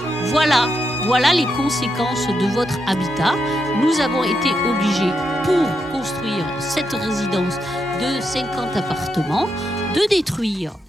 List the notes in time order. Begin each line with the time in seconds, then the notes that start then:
0.02 B2 D#4 G#4 D#6
0.51 F#4
1.00 B3 F#4
1.47 G#4 C#6
1.96 B5
2.46 G#5
2.69 A#5
2.92 C#3 D#4 G#4 B5
3.92 F3 D#4 F4 C#6
4.44 C#4
4.95 D#3 F#4 F#5
5.48 F#4
6.02 C#3 C#4 F4 G#5
7.12 F4
7.65 F4 F5
8.20 F#4 F#5
9.26 F#2 A#3 G#4 G#5